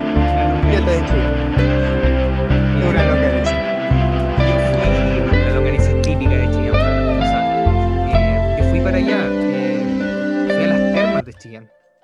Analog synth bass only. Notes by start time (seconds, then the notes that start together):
0.16 D2
0.63 D2
1.10 B1
1.56 C2
2.03 C2
2.50 C2
2.97 D2
3.91 C2
4.37 C2
4.84 G1
5.31 F1
5.78 F1
6.25 F1
6.72 G1
7.66 F1
8.13 F1
8.60 F1